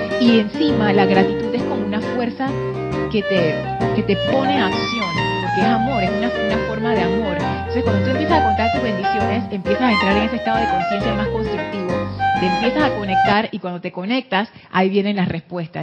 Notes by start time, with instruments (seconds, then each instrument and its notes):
Already playing: upright bass G1
0.11 steel-string acoustic guitar G4, violin D#5
0.24 steel-string acoustic guitar C3 G3 A#3 D#4 G4
0.28 violin C5
0.54 steel-string acoustic guitar D4, violin A#4
0.68 upright bass C2, steel-string acoustic guitar C3 G3 A#3 D#4 G4
0.96 steel-string acoustic guitar A#3 D#4 G4
1.14 steel-string acoustic guitar C3 G3 A#3 D#4 G4
1.43 steel-string acoustic guitar D4, violin B4
1.57 upright bass G1, steel-string acoustic guitar D3 F3 B3 D4 G4
2.02 steel-string acoustic guitar D3 F3 B3 D4 G4
2.46 upright bass C2, steel-string acoustic guitar C3 G3 A#3 D#4 G4
2.74 steel-string acoustic guitar A#3 D#4 G4
2.91 upright bass D2, steel-string acoustic guitar C3 G3 A#3 D#4 G4
3.19 violin D5, muted upright bass stroke
3.35 upright bass C2, steel-string acoustic guitar C3 G3 A#3 D#4 G4, violin D#5
3.66 violin G4
3.80 upright bass A#1, steel-string acoustic guitar C3 G3 A#3 D#4 G4
3.84 violin A#4
4.11 violin D5
4.25 upright bass G1, steel-string acoustic guitar C3 G3 A#3 D#4 G4
4.29 violin D#5
4.44 violin G5
4.54 steel-string acoustic guitar A#3 D#4 G4
4.58 violin A#5
4.70 upright bass G#1, steel-string acoustic guitar C3 G3 A#3 D#4 G4, violin D6
5.02 violin C6
5.14 upright bass A#1, steel-string acoustic guitar C3 G3 A#3 D#4 G4, violin A#5
5.45 violin G#5
5.59 upright bass C2, steel-string acoustic guitar C3 G3 A#3 D#4 G4, violin G5
5.89 violin F5
6.04 upright bass D#2, steel-string acoustic guitar C3 G3 A#3 D#4 G4, violin D#5
6.33 steel-string acoustic guitar A#3 D#4 G4, violin D5
6.49 upright bass D2, steel-string acoustic guitar C3 G3 A#3 D#4 G4, violin C5
6.80 violin A4
6.94 upright bass D#2, steel-string acoustic guitar C3 G3 A#3 D#4 G4, violin A#4
7.24 violin D4
7.38 upright bass F2, steel-string acoustic guitar C3 G3 A#3 D#4 G4
7.42 violin G4
7.68 violin A#4
7.83 upright bass G2, steel-string acoustic guitar C3 G3 A#3 D#4 G4, violin C5
8.13 steel-string acoustic guitar A#3 D#4 G4, violin D#5
8.28 upright bass F2, steel-string acoustic guitar C3 G3 A#3 D#4 G4, violin G5
8.59 violin F5
8.73 upright bass D#2, steel-string acoustic guitar C3 G3 A#3 D#4 G4, violin D#5
9.03 violin G4
9.19 upright bass G2, steel-string acoustic guitar C3 G3 A#3 D#4 G4
9.47 muted upright bass stroke
9.65 upright bass F2, steel-string acoustic guitar F3 C4 D#4 G#4, violin C5
9.75 violin D#5
9.82 violin G5
9.89 steel-string acoustic guitar D#4 G#4, violin C6
9.94 steel-string acoustic guitar C4
10.00 violin A#5
10.10 upright bass D#2, steel-string acoustic guitar F3 C4 D#4 G#4, violin G#5
10.23 violin C5
10.34 violin D#5
10.45 violin G5
10.54 upright bass D2, steel-string acoustic guitar F3 C4 D#4 G#4, violin G#5
10.69 violin G5
10.80 violin F5, muted upright bass stroke
10.92 violin D#5
11.00 upright bass C2, steel-string acoustic guitar F3 C4 D#4 G#4
11.04 violin D5
11.14 violin C5
11.25 violin A#4
11.37 violin A4
11.45 upright bass G#1, steel-string acoustic guitar F3 C4 D#4 G#4, violin G#4
11.57 violin D#4
11.72 steel-string acoustic guitar C4 D#4 G#4
11.89 upright bass G1, steel-string acoustic guitar F3 C4 D#4 G#4
12.20 violin G5
12.34 upright bass G#1, steel-string acoustic guitar F3 C4 D#4 G#4, violin G#5
12.65 violin C5
12.79 upright bass A#1, steel-string acoustic guitar F3 C4 D#4 G#4, violin D#5
13.09 violin G5
13.24 upright bass C2, steel-string acoustic guitar C3 G3 A#3 D#4 G4, violin F5